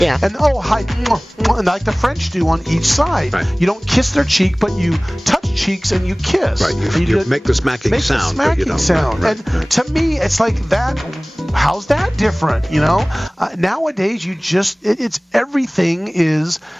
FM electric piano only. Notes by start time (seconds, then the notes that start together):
0.64 A3 C4 G4 B4
1.05 A3 C4 G4 B4
1.40 A3 C4 G4 B4
2.41 A3 C4 G4 B4
2.66 A3 C4 G4 B4
3.42 G#3 F4 G4 B4
4.68 G#3 F4 G4 B4
5.08 G#3 F4 G4 B4
5.43 G#3 F4 G4 B4
6.44 G#3 F4 G4 B4
6.69 G#3 F4 G4 B4
7.45 E3 C4 D4 B4
8.71 E3 C4 D4 B4
9.11 E3 C4 D4 B4
9.47 E3 C4 D4 B4
10.47 E3 C4 D4 B4
10.88 E3 C4 D4 C5
11.38 E3 C4 D4 B4
11.48 A3 C4 G4 B4
12.74 A3 C4 G4 B4
13.15 A3 C4 G4 B4